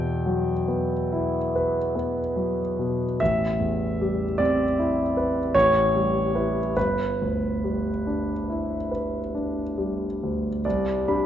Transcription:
Already playing: E2 B2 G5
0.26 F#3
0.68 B3
1.12 E4
1.56 B4
1.95 B3
2.36 F#3
2.79 B2
3.20 A1 E5
3.60 E2
4.01 G3
4.38 C4 D5
4.79 E4
5.17 B4
5.54 A1 C#5
5.96 G3
6.35 E4 B4
6.77 G1 B4
7.21 D2
7.64 G3
8.07 D4
8.50 E4
8.91 B4
9.35 D4
9.78 G3
10.23 D2
10.65 C2 D5
11.08 G3 D4 B5

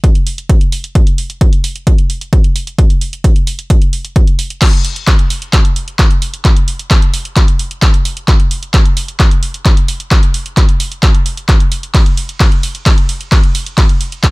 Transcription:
0.04 kick, closed hi-hat
0.15 closed hi-hat
0.27 open hi-hat
0.38 closed hi-hat
0.49 kick, closed hi-hat
0.61 closed hi-hat
0.72 open hi-hat
0.84 closed hi-hat
0.95 kick, closed hi-hat
1.07 closed hi-hat
1.18 open hi-hat
1.30 closed hi-hat
1.41 kick, closed hi-hat
1.53 closed hi-hat
1.64 open hi-hat
1.76 closed hi-hat
1.87 kick, closed hi-hat
1.98 closed hi-hat
2.10 open hi-hat
2.21 closed hi-hat
2.33 kick, closed hi-hat
2.44 closed hi-hat
2.56 open hi-hat
2.67 closed hi-hat
2.78 kick, closed hi-hat
2.90 closed hi-hat
3.01 open hi-hat
3.13 closed hi-hat
3.24 kick, closed hi-hat
3.36 closed hi-hat
3.47 open hi-hat
3.59 closed hi-hat
3.70 kick, closed hi-hat
3.82 closed hi-hat
3.93 open hi-hat
4.05 closed hi-hat
4.16 kick, closed hi-hat
4.27 closed hi-hat
4.39 open hi-hat
4.50 closed hi-hat
4.62 kick, clap, closed hi-hat, crash
4.73 closed hi-hat
4.85 open hi-hat
4.96 closed hi-hat
5.07 kick, clap, closed hi-hat
5.19 closed hi-hat
5.30 open hi-hat
5.42 closed hi-hat
5.53 kick, clap, closed hi-hat
5.65 closed hi-hat
5.76 open hi-hat
5.88 closed hi-hat
5.99 kick, clap, closed hi-hat
6.11 closed hi-hat
6.22 open hi-hat
6.34 closed hi-hat
6.45 kick, clap, closed hi-hat
6.56 closed hi-hat
6.68 open hi-hat
6.79 closed hi-hat
6.91 kick, clap, closed hi-hat
7.02 closed hi-hat
7.14 open hi-hat
7.25 closed hi-hat
7.36 kick, clap, closed hi-hat
7.48 closed hi-hat
7.59 open hi-hat
7.71 closed hi-hat
7.82 kick, clap, closed hi-hat
7.94 closed hi-hat
8.05 open hi-hat
8.17 closed hi-hat
8.28 kick, clap, closed hi-hat
8.40 closed hi-hat
8.51 open hi-hat
8.63 closed hi-hat
8.74 kick, clap, closed hi-hat
8.85 closed hi-hat
8.97 open hi-hat
9.08 closed hi-hat
9.20 kick, clap, closed hi-hat
9.31 closed hi-hat
9.43 open hi-hat
9.54 closed hi-hat
9.66 kick, clap, closed hi-hat
9.77 closed hi-hat
9.88 open hi-hat
10.00 closed hi-hat
10.11 kick, clap, closed hi-hat
10.23 closed hi-hat
10.34 open hi-hat
10.46 closed hi-hat
10.57 kick, clap, closed hi-hat
10.69 closed hi-hat
10.80 open hi-hat
10.92 closed hi-hat
11.03 kick, clap, closed hi-hat
11.15 closed hi-hat
11.26 open hi-hat
11.37 closed hi-hat
11.49 kick, clap, closed hi-hat
11.60 closed hi-hat
11.72 open hi-hat
11.83 closed hi-hat
11.95 kick, clap, closed hi-hat, ride
12.06 closed hi-hat
12.17 open hi-hat
12.29 closed hi-hat
12.40 kick, clap, closed hi-hat, ride
12.52 closed hi-hat
12.63 open hi-hat
12.75 closed hi-hat
12.86 kick, clap, closed hi-hat, ride
12.98 closed hi-hat
13.09 open hi-hat
13.21 closed hi-hat
13.32 kick, clap, closed hi-hat, ride
13.44 closed hi-hat
13.55 open hi-hat
13.66 closed hi-hat
13.78 kick, clap, closed hi-hat, ride
13.89 closed hi-hat
14.01 open hi-hat
14.12 closed hi-hat
14.24 kick, clap, closed hi-hat, ride

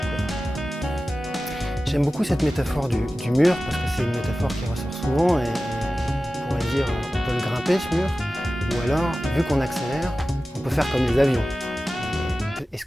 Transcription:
Already playing: D#3 G#3 B3 D#4 F#4
0.02 G#2 D#3 G#3 B3 F#4, kick, closed hi-hat
0.19 G#2, kick, closed hi-hat
0.29 G#1 C#4, snare, clap, closed hi-hat
0.45 kick, closed hi-hat
0.55 B1 D#3 G#3 B3 D#4 F#4, closed hi-hat
0.72 closed hi-hat
0.81 C#2 D#3 F#3 B3 C#4 D#4 F4 F#4, closed hi-hat
0.89 F#4
0.98 closed hi-hat
1.08 B3, kick, closed hi-hat
1.24 G#1 F#3 B3 C#4 D#4 F#4, closed hi-hat
1.34 snare, clap, closed hi-hat
1.50 G#1, closed hi-hat
1.60 G#1 F#3 B3 C#4 D#4 F#4, closed hi-hat
1.77 kick, closed hi-hat
1.87 C#3, kick, closed hi-hat
2.03 closed hi-hat
2.13 C#3 D#3 B3 C#4 F4, closed hi-hat
2.21 F#4
2.29 C#3 F#3 B3 C#4 D#4 F#4, kick, closed hi-hat
2.39 C#2, snare, clap, closed hi-hat
2.56 kick, closed hi-hat
2.66 F#1 D#3 F#3 B3 C#4 D#4 F#4, kick, closed hi-hat
2.82 closed hi-hat
2.92 G#1 D#3 F#3 G#3 B3 D#4 F#4, kick, closed hi-hat
3.08 closed hi-hat
3.18 F#3 G#3 B3 D#4 F#4, closed hi-hat
3.35 D#2, closed hi-hat
3.45 F#4, snare, clap, closed hi-hat
3.61 D#2, closed hi-hat
3.71 D#2 F#3 G#3 B3 D#4 F#4, snare, closed hi-hat
3.87 kick, closed hi-hat
3.97 G#2 D#4, closed hi-hat
4.13 F#3 G#3 B3 D#4 F#4, closed hi-hat
4.24 G#2 D#3 G#3 B3 F#4, kick, closed hi-hat
4.40 G#2, kick, closed hi-hat
4.50 G#1, snare, clap, closed hi-hat
4.66 kick, closed hi-hat
4.76 B1 D#3 G#3 B3 C#4 F#4, closed hi-hat
4.92 closed hi-hat
5.02 C#2 D#3 F#3 B3 C#4 D#4 F#4, closed hi-hat
5.19 closed hi-hat
5.29 kick, closed hi-hat
5.45 G#1 F#3 B3 C#4 D#4 F#4, closed hi-hat
5.55 snare, clap, closed hi-hat
5.72 G#1, closed hi-hat
5.81 G#1 F#3 B3 C#4 D#4 F#4, closed hi-hat
5.98 kick, snare, closed hi-hat
6.08 C#3, kick, closed hi-hat
6.24 closed hi-hat
6.34 C#3 D#3 B3 C#4 F#4, closed hi-hat
6.50 C#3 F#3 B3 C#4 D#4 F#4, kick, closed hi-hat
6.60 C#2 A#4, snare, clap, closed hi-hat
6.77 kick, closed hi-hat
6.87 F#1 D#3 F#3 B3 C#4 D#4 F#4 G#4, kick, closed hi-hat
7.03 closed hi-hat
7.13 G#1 D#3 F#3 G#3 B3 D#4 F#4, kick, closed hi-hat
7.29 closed hi-hat
7.39 F#3 G#3 B3 D#4 F#4, closed hi-hat
7.56 D#2, closed hi-hat
7.66 G#4, snare, clap, closed hi-hat
7.82 D#2, closed hi-hat
7.92 D#2 F#3 G#3 B3 D#4 F#4, snare, closed hi-hat
8.08 kick, closed hi-hat
8.18 G#2 F4, closed hi-hat
8.34 F#3 G#3 B3 D#4 F#4, closed hi-hat
8.45 G#2 D#3 G#3 B3 F#4, kick, closed hi-hat
8.61 G#2, kick, closed hi-hat
8.71 G#1 D#4, snare, clap, closed hi-hat
8.87 kick, closed hi-hat
8.97 B1 D#3 G#3 B3 F4 F#4, closed hi-hat
9.13 closed hi-hat
9.23 C#2 D#3 F#3 B3 C#4 D#4 F#4, closed hi-hat
9.40 closed hi-hat
9.50 C#4, kick, closed hi-hat
9.66 G#1 F#3 B3 C#4 D#4 F#4, closed hi-hat
9.76 snare, clap, closed hi-hat
9.92 G#1, closed hi-hat
10.02 G#1 F#3 B3 C#4 D#4 F#4, closed hi-hat
10.19 kick, closed hi-hat
10.29 C#3, kick, closed hi-hat
10.45 closed hi-hat
10.55 C#3 D#3 B3 C#4 F#4, closed hi-hat
10.71 C#3 F#3 B3 C#4 D#4 F#4, kick, closed hi-hat
10.81 C#2 G#4, snare, clap, closed hi-hat
10.97 kick, closed hi-hat
11.08 F#1 D#3 F#3 B3 C#4 D#4 F#4 G#4, kick, closed hi-hat
11.24 closed hi-hat
11.34 G#1 F#3 G#3 B3 D#4 F#4 G#4, kick, closed hi-hat
11.50 closed hi-hat
11.60 F#3 G#3 B3 D#4 F#4, closed hi-hat
11.77 D#2, closed hi-hat
11.87 F#4, snare, clap, closed hi-hat
12.03 D#2, closed hi-hat
12.13 D#2 F#3 G#3 B3 D#4 F#4, snare, closed hi-hat
12.30 kick, closed hi-hat
12.40 G#2 F4, closed hi-hat
12.55 F#3 G#3 B3 D#4 F#4, closed hi-hat

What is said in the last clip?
quoi. Voilà. J'aime beaucoup cette métaphore du, mur parce que c'est une métaphore qui ressort souvent et, on, pourrait dire on peut le grimper ce mur ou alors vu qu'on accélère on peut faire comme les avions. Est-ce